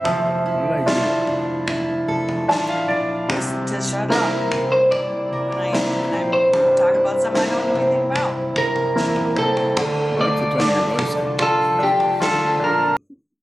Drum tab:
CC |----------------|----------------|----------------|x---------------|
SD |----o-------o---|----o-------o---|----o-------o---|----o-------o---|
T1 |----------------|----------------|-------------o--|----------------|
T2 |----------------|----------------|--------------o-|----------------|
FT |o-----o-o--o----|o-----o-o--o-o--|o-----o-o--o---o|o-----o-o--o----|
BD |--------o-------|o-----o-o-------|--------o-o-----|o-----o-o-------|